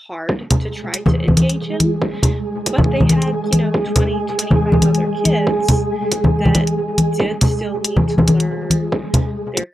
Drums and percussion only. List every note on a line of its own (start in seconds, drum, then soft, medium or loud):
0.29 kick loud
0.51 closed hi-hat medium
0.51 low conga medium
0.94 closed hi-hat medium
1.06 high conga medium
1.06 low conga medium
1.28 high conga medium
1.28 low conga medium
1.37 closed hi-hat medium
1.37 high conga medium
1.49 closed hi-hat soft
1.80 closed hi-hat medium
1.80 high conga medium
2.02 kick loud
2.23 closed hi-hat medium
2.23 low conga medium
2.66 kick medium
2.66 closed hi-hat medium
2.78 high conga medium
2.78 low conga loud
3.00 high conga medium
3.00 low conga medium
3.09 closed hi-hat medium
3.09 high conga medium
3.22 closed hi-hat soft
3.53 closed hi-hat medium
3.53 high conga medium
3.74 kick loud
3.96 closed hi-hat medium
3.96 low conga medium
4.39 closed hi-hat medium
4.51 high conga medium
4.51 low conga medium
4.72 high conga medium
4.72 low conga medium
4.82 closed hi-hat medium
4.82 high conga medium
4.95 closed hi-hat soft
5.25 closed hi-hat medium
5.25 high conga medium
5.47 kick loud
5.68 closed hi-hat medium
5.68 low conga medium
6.12 kick medium
6.12 closed hi-hat medium
6.24 high conga medium
6.24 low conga medium
6.45 high conga medium
6.45 low conga medium
6.55 kick medium
6.55 closed hi-hat medium
6.55 high conga medium
6.67 closed hi-hat soft
6.98 closed hi-hat medium
6.98 high conga medium
7.20 kick loud
7.41 closed hi-hat medium
7.41 low conga medium
7.84 closed hi-hat medium
7.97 high conga medium
7.97 low conga medium
8.18 high conga medium
8.18 low conga medium
8.28 closed hi-hat medium
8.28 high conga medium
8.40 closed hi-hat soft
8.70 closed hi-hat medium
8.70 high conga medium
8.92 kick loud
9.14 closed hi-hat medium
9.14 low conga medium
9.57 kick medium
9.57 closed hi-hat medium